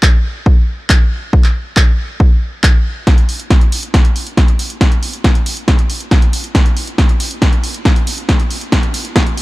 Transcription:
0.03 kick loud
0.03 clap loud
0.46 kick loud
0.90 kick loud
0.90 clap loud
1.33 kick loud
1.44 clap soft
1.77 kick loud
1.77 clap loud
2.20 kick loud
2.64 kick loud
2.64 clap loud
3.07 kick loud
3.07 snare soft
3.07 closed hi-hat medium
3.18 closed hi-hat soft
3.29 open hi-hat medium
3.40 closed hi-hat medium
3.50 kick loud
3.50 snare soft
3.50 closed hi-hat medium
3.61 closed hi-hat medium
3.72 open hi-hat loud
3.83 closed hi-hat medium
3.94 kick loud
3.94 snare soft
3.94 closed hi-hat medium
4.05 closed hi-hat medium
4.16 open hi-hat loud
4.27 closed hi-hat soft
4.37 kick loud
4.37 snare soft
4.37 closed hi-hat medium
4.48 closed hi-hat medium
4.59 open hi-hat medium
4.70 closed hi-hat medium
4.81 kick loud
4.81 snare soft
4.81 closed hi-hat medium
4.92 closed hi-hat soft
5.03 open hi-hat loud
5.13 closed hi-hat medium
5.24 kick loud
5.24 snare soft
5.24 closed hi-hat medium
5.35 closed hi-hat medium
5.46 open hi-hat loud
5.57 closed hi-hat soft
5.68 kick loud
5.68 snare medium
5.68 closed hi-hat medium
5.79 closed hi-hat soft
5.90 open hi-hat loud
6.00 closed hi-hat soft
6.11 kick loud
6.11 snare medium
6.11 closed hi-hat medium
6.22 closed hi-hat medium
6.33 open hi-hat loud
6.44 closed hi-hat soft
6.55 kick loud
6.55 snare medium
6.55 closed hi-hat medium
6.66 closed hi-hat soft
6.77 open hi-hat loud
6.87 closed hi-hat soft
6.98 kick loud
6.98 snare medium
6.98 closed hi-hat medium
7.09 closed hi-hat soft
7.20 open hi-hat loud
7.31 closed hi-hat soft
7.42 kick loud
7.42 snare medium
7.42 closed hi-hat medium
7.53 closed hi-hat soft
7.64 open hi-hat loud
7.74 closed hi-hat soft
7.85 kick loud
7.85 snare medium
7.85 closed hi-hat medium
7.96 closed hi-hat soft
8.07 open hi-hat loud
8.18 closed hi-hat medium
8.29 kick loud
8.29 snare medium
8.29 closed hi-hat medium
8.40 closed hi-hat soft
8.51 open hi-hat loud
8.61 closed hi-hat soft
8.72 kick loud
8.72 snare medium
8.72 closed hi-hat medium
8.83 closed hi-hat soft
8.94 open hi-hat loud
9.05 closed hi-hat soft
9.16 kick loud
9.16 snare medium
9.16 closed hi-hat medium
9.27 closed hi-hat soft
9.37 open hi-hat loud

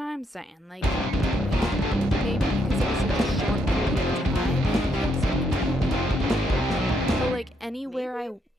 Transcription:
0.83 1.02 C1 medium
0.83 1.02 C2 loud
0.83 1.03 G2 loud
0.83 1.03 C3 loud
0.83 kick loud
0.83 crash medium
1.04 muted distorted electric guitar stroke medium
1.04 muted fingered electric bass stroke soft
1.13 1.22 C1 medium
1.13 1.23 C2 medium
1.13 1.23 G2 medium
1.13 kick medium
1.23 1.32 F1 medium
1.23 1.32 F2 medium
1.23 1.33 C3 medium
1.23 kick loud
1.23 crash medium
1.32 1.51 C1 medium
1.32 1.49 C2 medium
1.32 1.49 G2 medium
1.32 kick medium
1.53 1.71 D#1 medium
1.53 1.72 D#2 medium
1.53 1.72 A#2 medium
1.53 1.72 D#3 loud
1.53 kick loud
1.62 snare loud
1.62 crash medium
1.72 1.81 C1 medium
1.72 1.82 C2 medium
1.72 1.81 G2 medium
1.72 kick loud
1.82 1.90 G1 medium
1.82 1.91 G2 medium
1.82 1.92 D3 loud
1.82 kick medium
1.91 2.10 C1 medium
1.91 2.08 C2 medium
1.91 2.08 G2 medium
1.91 kick medium
2.01 crash medium
2.11 2.20 C1 loud
2.11 2.21 C2 medium
2.11 2.20 G2 medium
2.11 kick loud
2.21 2.39 C1 medium
2.21 2.37 C2 medium
2.21 2.37 G2 medium
2.21 kick medium
2.41 2.50 C#1 loud
2.41 2.50 C#2 loud
2.41 2.50 G#2 loud
2.41 kick loud
2.41 crash medium
2.50 2.69 C1 medium
2.50 2.67 C2 medium
2.50 2.67 G2 medium
2.50 kick medium
2.70 2.79 C1 medium
2.70 2.80 C2 medium
2.70 2.81 G2 medium
2.70 kick medium
2.79 2.98 C1 loud
2.79 3.00 C2 medium
2.79 3.00 G2 medium
2.79 3.00 C3 medium
2.79 kick loud
2.79 crash medium
3.00 3.08 C1 medium
3.00 3.10 C2 medium
3.00 3.10 G2 medium
3.00 kick medium
3.09 3.27 C#1 loud
3.09 3.29 C#2 medium
3.09 3.29 G#2 medium
3.09 3.30 C#3 loud
3.09 kick medium
3.19 snare loud
3.19 crash medium
3.28 3.37 C1 medium
3.28 3.38 C2 medium
3.28 3.38 G2 medium
3.28 kick loud
3.38 3.47 G1 medium
3.38 3.47 G2 loud
3.38 3.48 D3 loud
3.38 kick medium
3.47 3.66 C1 medium
3.47 3.64 C2 medium
3.47 3.64 G2 medium
3.47 kick medium
3.58 crash medium
3.67 3.86 C1 loud
3.67 3.85 C2 medium
3.67 3.86 G2 medium
3.67 3.87 C3 loud
3.67 kick loud
3.87 3.96 C1 medium
3.87 3.96 C2 medium
3.87 3.96 G2 medium
3.87 kick medium
3.96 4.15 F1 loud
3.96 4.15 F2 loud
3.96 4.16 C3 loud
3.96 4.16 F3 loud
3.96 kick loud
3.96 crash medium
4.16 muted fingered electric bass stroke soft
4.16 muted distorted electric guitar stroke medium
4.25 4.35 F1 medium
4.25 4.35 F2 medium
4.25 4.35 C3 medium
4.25 kick medium
4.35 4.45 A#1 medium
4.35 4.45 A#2 medium
4.35 4.45 F3 medium
4.35 kick medium
4.35 crash medium
4.45 4.64 F1 medium
4.45 4.61 F2 medium
4.45 4.62 C3 medium
4.45 kick medium
4.64 4.83 G#1 loud
4.64 4.84 G#2 medium
4.64 4.84 D#3 medium
4.64 4.85 G#3 loud
4.64 kick medium
4.74 snare loud
4.74 crash medium
4.84 4.93 F1 medium
4.84 4.94 F2 medium
4.84 4.93 C3 medium
4.84 kick loud
4.94 5.03 C2 medium
4.94 5.03 C3 loud
4.94 5.04 G3 medium
4.94 kick medium
5.04 5.22 F1 medium
5.04 5.20 F2 medium
5.04 5.20 C3 medium
5.04 kick medium
5.14 crash medium
5.23 5.32 F1 loud
5.23 5.33 F2 medium
5.23 5.33 C3 loud
5.23 kick loud
5.33 5.51 F1 medium
5.33 5.49 F2 medium
5.33 5.49 C3 medium
5.33 kick medium
5.52 5.61 F#1 loud
5.52 5.62 F#2 loud
5.52 5.62 C#3 loud
5.52 kick loud
5.52 crash medium
5.62 5.80 F1 medium
5.62 5.78 F2 medium
5.62 5.79 C3 medium
5.62 kick medium
5.82 5.90 F1 medium
5.82 5.92 F2 medium
5.82 5.92 C3 medium
5.82 kick medium
5.91 6.09 F1 medium
5.91 6.11 F2 medium
5.91 6.12 C3 medium
5.91 6.12 F3 loud
5.91 kick loud
5.91 crash medium
6.11 6.19 F1 medium
6.11 6.22 F2 medium
6.11 6.22 C3 medium
6.11 kick medium
6.20 6.29 F#1 loud
6.20 6.31 F#2 medium
6.20 kick medium
6.24 6.32 C#3 loud
6.28 6.48 G#1 loud
6.28 6.47 G#2 medium
6.28 6.48 D#3 loud
6.28 snare loud
6.28 crash medium
6.32 6.50 G#2 medium
6.32 6.51 D#3 loud
6.32 6.51 G#3 loud
6.50 6.59 F1 medium
6.50 6.60 F2 medium
6.50 6.60 C3 loud
6.50 kick loud
6.59 6.69 C2 loud
6.59 6.70 C3 medium
6.59 6.70 G3 loud
6.69 6.78 F1 medium
6.69 6.80 F2 medium
6.69 6.80 C3 loud
6.69 snare medium
6.78 6.88 B1 medium
6.78 6.89 B2 medium
6.78 6.90 F#3 loud
6.89 6.98 G#1 medium
6.89 6.99 G#2 loud
6.89 6.99 D#3 loud
6.89 floor tom loud
6.99 7.08 F1 medium
6.99 7.08 F2 medium
6.99 7.08 C3 loud
7.08 7.27 C1 medium
7.08 7.24 C2 loud
7.08 7.25 G2 loud
7.08 7.25 C3 loud
7.08 snare loud
7.08 floor tom loud
7.08 crash medium

